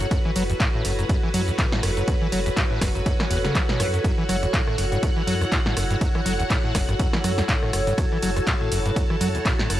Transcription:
Already playing: E4 F#4 A4 C#5 F#5
0.00 F#2, closed hi-hat, cabasa
0.11 F#2 B4, kick, closed hi-hat, ride, cabasa
0.25 E3
0.36 F#1 F#3, open hi-hat, ride, cabasa
0.50 E2, closed hi-hat, cabasa
0.60 A2, kick, clap, closed hi-hat, ride, cabasa
0.74 A2
0.85 F#1 F#2, open hi-hat, ride, cabasa
0.99 F#2, closed hi-hat, cabasa
1.09 F#2, kick, closed hi-hat, ride, cabasa
1.23 E3
1.34 F#2 F#3, open hi-hat, ride, cabasa
1.48 E2, closed hi-hat, cabasa
1.58 A2, kick, clap, closed hi-hat, ride, cabasa
1.72 A2, snare
1.83 F#1 F#2, cross-stick, open hi-hat, ride, cabasa
1.97 F#2, closed hi-hat, cabasa
2.08 F#2, kick, closed hi-hat, ride, cabasa
2.22 E3
2.32 F#1 F#3, open hi-hat, ride, cabasa
2.46 E2, closed hi-hat, cabasa
2.57 A2, kick, clap, closed hi-hat, ride, cabasa
2.71 A2
2.81 F#1 F#2, kick, cross-stick, snare, open hi-hat, ride, cabasa
2.95 F#2, closed hi-hat, cabasa
3.06 F#2, kick, closed hi-hat, ride, cabasa
3.20 E3, cross-stick, snare
3.30 F#1 E2, open hi-hat, ride, cabasa
3.44 C#3, snare, closed hi-hat, cabasa
3.55 F#3, kick, clap, closed hi-hat, ride, cabasa
3.69 B2, snare
3.80 F#2, cross-stick, open hi-hat, ride, cabasa
3.94 F#2, closed hi-hat, cabasa
4.04 F#2 F#5, kick, closed hi-hat, ride, cabasa
4.18 E3
4.29 F#1 F#3, cross-stick, open hi-hat, ride, cabasa
4.43 E2, closed hi-hat, cabasa
4.54 A2, kick, clap, closed hi-hat, ride, cabasa
4.67 A2, cross-stick
4.78 F#1 F#2, open hi-hat, ride, cabasa
4.92 G2, closed hi-hat, cabasa
5.03 F#2, kick, cross-stick, closed hi-hat, ride, cabasa
5.17 E3
5.27 F#2 F#3, open hi-hat, ride, cabasa
5.41 E2, cross-stick, closed hi-hat, cabasa
5.52 A2, kick, clap, closed hi-hat, ride, cabasa
5.66 A2, snare
5.77 F#1 F#2, cross-stick, open hi-hat, ride, cabasa
5.90 G2, closed hi-hat, cabasa
6.01 F#2, kick, closed hi-hat, ride, cabasa
6.15 E3, cross-stick
6.26 F#1 F#3, open hi-hat, ride, cabasa
6.39 E2, closed hi-hat, cabasa
6.50 A2, kick, cross-stick, clap, closed hi-hat, ride, cabasa
6.64 A2
6.75 F#1 F#2, kick, cross-stick, snare, open hi-hat, ride, cabasa
6.89 G2, cross-stick, closed hi-hat, cabasa
6.99 F#2, kick, closed hi-hat, ride, cabasa
7.13 E3, cross-stick, snare
7.24 F#2 F#3, cross-stick, open hi-hat, ride, cabasa
7.38 E2, snare, closed hi-hat, cabasa
7.49 A2, kick, clap, closed hi-hat, ride, cabasa
7.63 A2, cross-stick
7.73 F#1 F#2, cross-stick, open hi-hat, ride, cabasa
7.87 G2, closed hi-hat, cabasa
7.98 F#2 A5, kick, cross-stick, closed hi-hat, ride, cabasa
8.12 E3
8.22 F#1 F#3, open hi-hat, ride, cabasa
8.36 E2, cross-stick, closed hi-hat, cabasa
8.47 A2, kick, clap, closed hi-hat, ride, cabasa
8.61 A2
8.72 F#1 F#2, open hi-hat, ride, cabasa
8.86 G2, closed hi-hat, cabasa
8.96 F#2, kick, closed hi-hat, ride, cabasa
9.10 E3, cross-stick
9.21 F#2 F#3, open hi-hat, ride, cabasa
9.35 E2, closed hi-hat, cabasa
9.45 A2, kick, cross-stick, clap, closed hi-hat, ride, cabasa
9.59 A2, snare
9.70 F#1 F#2, cross-stick, open hi-hat, ride, cabasa

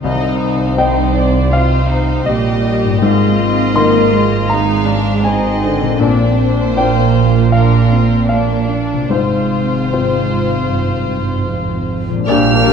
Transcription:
Already playing: C3 D#3 C4 C5
0.02 C2 C3 C4 D#4 D#5
0.42 C5
0.77 C4 D#4 D#5 G5
1.15 D5
1.51 C4 F4 C5 F5
1.91 D#4
2.26 A#1 A#2 G3 G4 D#5
2.84 G#2
2.89 A#3
2.98 G#1 G#2 G#3 F4 A#4
3.02 G#2 D#5
3.38 C4
3.75 D#3 A#3 A#4 C6
4.13 G#3
4.49 D#4 F5 A#5
4.87 D4
5.23 C4 D#4 D#5 G#5
5.64 D3
5.82 A#2
5.87 C4
5.91 D4
5.96 D4 C5
6.00 A#1 A#2 C4 D5
6.39 C5
6.76 A#3 D4 F4 C5 G5
7.52 D4 F4 A#4 F5
7.91 C4
8.29 A#3 D4 D5 F5
8.70 D4
8.93 C3
8.97 C4
9.02 F4
9.06 G#2 C5
9.10 G#1 G#2 C4 F4 C5
9.92 G#2 C4 F4 C5
10.72 G2
11.51 F2
12.10 A#2
12.15 A#3
12.19 D4
12.23 G4 A#4 D5
12.28 A#1 A#2 G3 A#3 D4 G4 F5 F6
12.53 A#3
12.63 A#3 G4 A#4 D5

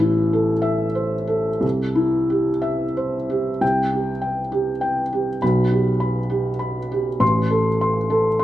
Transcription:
Already playing: A1
0.00 E4
0.33 A4
0.62 E5
0.95 C5
1.27 A4
1.61 C2
1.95 E4
2.30 G4
2.62 E5
2.97 C5
3.30 G4
3.61 C2 G5
3.92 G4
4.22 G5
4.52 G4
4.81 G5
5.13 G4
5.42 B1 B5
5.72 G4
6.00 B5
6.30 G4
6.59 B5
6.92 G4
7.20 A1 C6
7.50 A4
7.81 C6
8.10 A4
8.39 C6

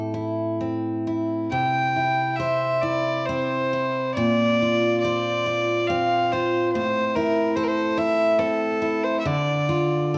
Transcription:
Already playing: A2 C4 E4 A4
0.14 E4
0.60 C4
1.07 E4
1.51 C3 G5
1.96 E4
2.36 C5 E5
2.82 E4 D5
3.26 C4 C5
3.73 E4
4.15 A#2 D5
4.62 F4
5.00 D5
5.04 C5
5.46 F4
5.87 C4 F5
6.32 F4 C5
6.72 A2 C5
7.15 E4 A#4
7.56 A4 C5
7.63 A#4
7.67 C5
7.97 E4 E5
8.39 C4 A4
8.82 E4
9.04 C5
9.20 E5
9.25 D3 D5
9.69 F4
10.14 A4

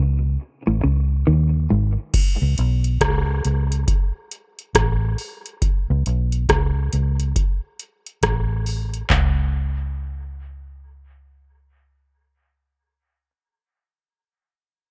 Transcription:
Already playing: C#2 C#3
0.67 A1 A2
0.84 C#2 C#3
1.27 D#2 D#3
1.70 G#1 G#2
2.14 kick, closed hi-hat, crash
2.42 C#2
2.58 B1, closed hi-hat
2.84 closed hi-hat
3.01 C#2, kick, cross-stick, closed hi-hat
3.45 C#2, closed hi-hat
3.72 closed hi-hat
3.88 kick, closed hi-hat
4.31 closed hi-hat
4.59 closed hi-hat
4.75 A1, kick, cross-stick, closed hi-hat
5.18 open hi-hat
5.46 closed hi-hat
5.62 kick, closed hi-hat
5.90 C#2
6.06 B1, closed hi-hat
6.32 closed hi-hat
6.49 C#2, kick, cross-stick, closed hi-hat
6.93 C#2, closed hi-hat
7.20 closed hi-hat
7.36 kick, closed hi-hat
7.79 closed hi-hat
8.06 closed hi-hat
8.23 A1, kick, cross-stick, closed hi-hat
8.66 open hi-hat
8.94 closed hi-hat
9.10 C#2, kick, clap, floor tom

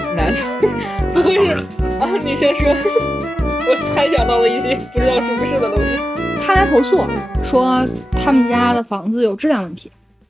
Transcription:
0.01 D4 D5
0.13 D4 D5
0.19 B1 C#4, kick
0.23 C#5
0.30 snare
0.39 B3 B4, snare
0.59 G1 B3 B4, snare
0.71 A#3 A#4
0.79 G3, snare
0.84 G4
0.99 F#1 F#3 F#4, kick
1.09 snare
1.18 snare
1.29 snare
1.39 F#2, snare
1.50 snare
1.58 snare
1.70 snare
1.79 B1 F#3 F#4, kick
1.90 snare
1.99 A#3 A#4, snare
2.20 G1 B3 B4, snare
2.40 D4 D5, snare
2.60 F#1 C#4, kick
2.64 C#5
2.70 snare
2.80 D4 D5, snare
2.99 C#2, snare
3.20 E4 E5, snare
3.35 E4 E5
3.39 B1 D4 D5, kick
3.48 snare
3.59 E4 E5, snare
3.78 G1 D4 D5, snare
3.98 E5, snare
4.02 E4
4.18 F#1 F#4 F#5, kick
4.28 snare
4.39 snare
4.48 snare
4.58 A#1, snare
4.78 snare
4.97 B1 F#3 F#4, kick
5.08 snare
5.17 A#3 A#4, snare
5.36 G1 B3 B4, snare
5.56 D4 D5, snare
5.73 D4 D5, kick
5.77 F#1 C#4 C#5
5.86 snare
5.96 D4 D5, snare
6.15 A#1 E4 E5, snare
6.36 D4 D5, snare
6.55 B1 C#4 C#5, kick
6.65 snare
6.77 B3 B4
6.94 C#2 B3 B4, snare
7.07 A#3 A#4
7.15 G3 G4, snare
7.28 G3 G4
7.35 F#1 F#3 F#4, kick
7.55 snare
7.75 A#1, snare
7.85 snare
7.94 snare
8.13 B1 F#3 F#4, kick
8.23 snare
8.31 A#3 A#4, snare
8.51 F#2 B3 B4, snare
8.57 A#3 B3 A#4 B4
8.70 D4 D5, snare

